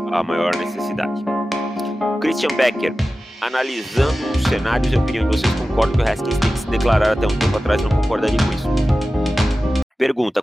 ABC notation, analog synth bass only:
X:1
M:4/4
L:1/16
Q:1/4=122
K:Bbdor
V:1 name="Analog synth bass" clef=bass
z16 | z16 | C,,2 z C,, B,,,2 G,,,3 z C,,2 B,,,2 G,,,2 | G,,,2 z G,,, F,,,2 G,,,3 z G,,,2 G,, z C,, G,,, |
A,,,2 z A,,, B,,,2 A,,,3 z B,,,2 A,,,2 C,,2 |]